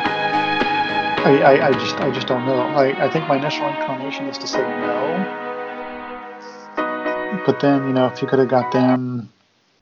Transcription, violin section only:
X:1
M:4/4
L:1/8
Q:"Swing 16ths" 1/4=107
K:Ebm
V:1 name="Violin section"
a6- a z | E2 G F E2 D2 | C3 C4 z | z8 |]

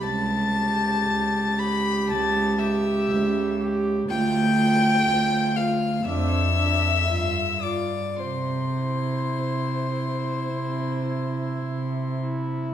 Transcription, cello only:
X:1
M:4/4
L:1/8
Q:1/4=58
K:C
V:1 name="Cello" clef=bass
^C,,2 C,,2 C,,2 C,,2 | D,,2 D,,2 F,,2 G,,2 | C,2 C,2 C,2 C,2 |]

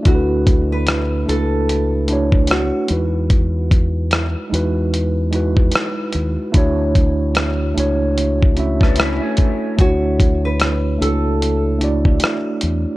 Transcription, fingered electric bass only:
X:1
M:4/4
L:1/16
Q:"Swing 16ths" 1/4=74
K:D
V:1 name="Fingered electric bass" clef=bass
D,,6 C,,6- C,, z E,,2- | E,,6 E,,6 z2 ^D,, z | D,,6 C,,6- C,, z3 | D,,6 C,,6 z2 E,, z |]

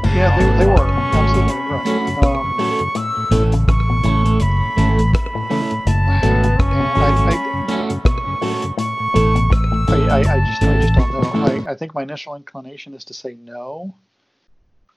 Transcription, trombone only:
X:1
M:4/4
L:1/16
Q:"Swing 16ths" 1/4=82
K:F#m
V:1 name="Trombone"
z C B,2 C6 C z4 z | z16 | z C B,2 C6 C z4 z | z16 |]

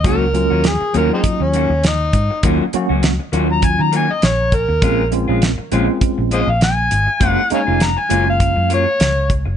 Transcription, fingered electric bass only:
X:1
M:4/4
L:1/16
Q:"Swing 16ths" 1/4=100
K:Ebdor
V:1 name="Fingered electric bass" clef=bass
D,,3 E,,2 z E,, z2 E,,2 E,,3 A,, z | E,, z2 D,,2 z E,,3 E,2 z B,,,3 E,, | B,,,3 B,,,2 z B,,, z2 B,,,2 B,,,3 A,,, z | G,,, z2 F,,,2 z G,,,3 G,,2 z D,,3 G,,, |]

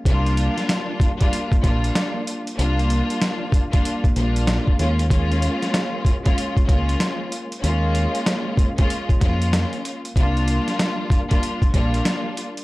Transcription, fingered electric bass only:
X:1
M:4/4
L:1/16
Q:"Swing 16ths" 1/4=95
K:Ebmix
V:1 name="Fingered electric bass" clef=bass
C,,3 z6 z B,,,2 z4 | C,,3 z6 z B,,,3 z E,,2- | E,,3 z6 z D,,2 z4 | E,,3 z6 z F,,3 z3 |
C,,3 z6 z B,,,2 z4 |]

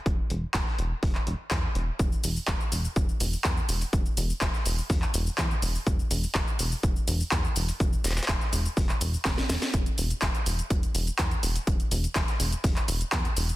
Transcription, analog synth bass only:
X:1
M:4/4
L:1/8
Q:1/4=124
K:Clyd
V:1 name="Analog synth bass" clef=bass
E,,, E,,, E,,, E,,, E,,, E,,, E,, E,,, | E,,, E,,, E,,, E,,, E,,, E,,, E,, E,,, | E,,, E,,, E,,, E,,, E,,, E,,, E,, E,,, | E,,, E,,, E,,, E,,, E,,, E,,, E,, E,,, |
E,,, E,,, E,,, E,,, E,,, E,,, E,,, E,,, | E,,, E,,, E,,, E,,, E,,, E,,, E,, E,,, | E,,, E,,, E,,, E,,, E,,, E,,, E,, E,,, |]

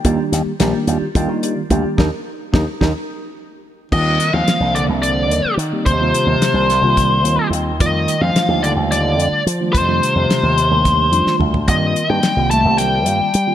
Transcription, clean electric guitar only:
X:1
M:7/8
L:1/8
Q:1/4=108
K:Eblyd
V:1 name="Clean electric guitar"
[B,FGd] z [B,FGd] [FGd] [B,FGd] [FGd] [B,FGd] | [EGB] z [EGB] [EGB] z3 | z6 z | z6 z |
z6 z | z6 z | z6 z |]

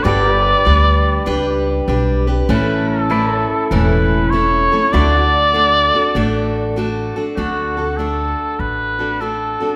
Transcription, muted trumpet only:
X:1
M:4/4
L:1/8
Q:"Swing" 1/4=98
K:D
V:1 name="Muted trumpet"
d6 z2 | B A3 B2 c2 | d6 z2 | F2 A2 B2 A2 |]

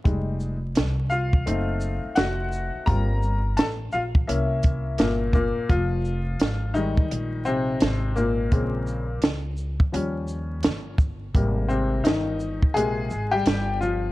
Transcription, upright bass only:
X:1
M:4/4
L:1/16
Q:"Swing 16ths" 1/4=85
K:Fm
V:1 name="Upright bass" clef=bass
F,,,4 C,,4 ^F,,,3 z =F,,,3 z | G,,,4 z2 B,,,2 C,,4 G,,,3 z | F,,,4 A,,,3 z B,,,4 A,,,4 | B,,,4 D,,3 z E,,4 G,,,4 |
A,,,4 G,,,3 z B,,,2 A,,,2 G,,,4 |]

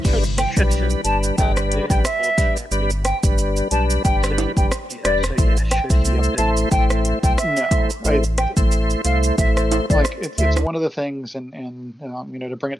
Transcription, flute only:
X:1
M:4/4
L:1/16
Q:"Swing 16ths" 1/4=90
K:Gmix
V:1 name="Flute"
z2 g z3 a z g z2 g e3 z | z2 g z3 a z g z2 g z2 d z | z2 g z3 a z g z2 g e3 z | z2 g z3 f z e z2 d z2 e z |]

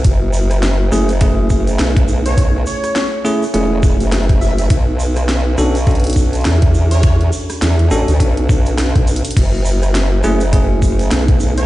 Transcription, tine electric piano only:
X:1
M:4/4
L:1/8
Q:"Swing 16ths" 1/4=103
K:F#m
V:1 name="Tine electric piano"
z3 [A,CEG] [A,CEG]4- | [A,CEG]3 [A,CEG] [A,CEG]4 | z3 [CDFA] [CDFA]4- | [CDFA]3 [CDFA] [CDFA]4 |
z3 [A,CEG] [A,CEG]4 |]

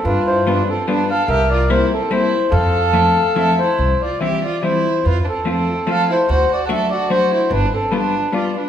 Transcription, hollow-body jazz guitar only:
X:1
M:3/4
L:1/8
Q:"Swing" 1/4=145
K:F
V:1 name="Hollow-body jazz guitar"
z2 [G,=B,DF] z [G,B,DF] z | z2 [G,B,CE] z [G,B,CE] z | z2 [F,A,CE] z [F,A,CE] z | [K:C] z2 [E,G,CE] z [E,G,CE] z |
z2 [F,A,CF] z [F,A,CF] z | z2 [^F,A,D^F] z [F,A,DF] z | z2 [G,B,DF] z [G,B,DF] z |]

